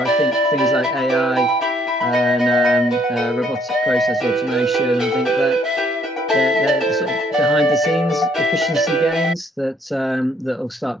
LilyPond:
<<
  \new Staff \with { instrumentName = "Charango" } { \time 2/4 \key e \minor \tempo 4 = 116 <e' g' e'' g'' b''>8 <e' e'' g'' b''>16 <e' e'' b''>16 <e' g' e'' g'' b''>8 <e' e'' g'' b''>16 <e' e'' b''>16 | <e' g' e'' g'' b''>8 <e' e'' g'' b''>16 <e' e'' b''>16 <e' g' e'' g'' b''>8 <e' e'' g'' b''>16 <e' e'' b''>16 | <b' dis'' fis''>8 <b' dis'' fis''>16 <dis'' fis''>16 <b' dis'' fis''>8 <b' dis'' fis''>16 <dis'' fis''>16 | <b' dis'' fis''>8 <b' dis'' fis''>16 <dis'' fis''>16 <b' dis'' fis''>8 <b' dis'' fis''>16 <dis'' fis''>16 |
<e' g' b' e'' g''>8 <e' b' e'' g''>16 <e' b' g''>16 <e' g' b' e'' g''>8 <e' b' e'' g''>16 <e' b' g''>16 | <e' g' b' e'' g''>8 <e' b' e'' g''>16 <e' b' g''>16 <e' g' b' e'' g''>8 <e' b' e'' g''>16 <e' b' g''>16 | <e' a' c'' e'' a''>8 <e' a' e'' a''>16 <e' a' a''>16 <e' a' c'' e'' a''>8 <e' a' e'' a''>16 <e' a' a''>16 | <a' d'' fis''>8 <a' d'' fis''>16 <d'' fis''>16 <a' d'' fis''>8 <a' d'' fis''>16 <d'' fis''>16 |
<e' g' b' e'' g''>8 <e' b' e'' g''>16 <e' b' g''>16 <e' g' b' e'' g''>8 <e' b' e'' g''>16 <e' b' g''>16 | }
  \new Staff \with { instrumentName = "Pan flute" } { \time 2/4 \key e \minor d''8 d''8 d''8 e''8 | b'8 g''8 e''4 | dis''8 dis''4 b'8 | a'8 r8 dis''4 |
b'8 b'4 a'8 | b'8. e''8. r8 | e''8. d''16 c''8 e''8 | d''4. r8 |
e''8. d''16 b'8 e''8 | }
>>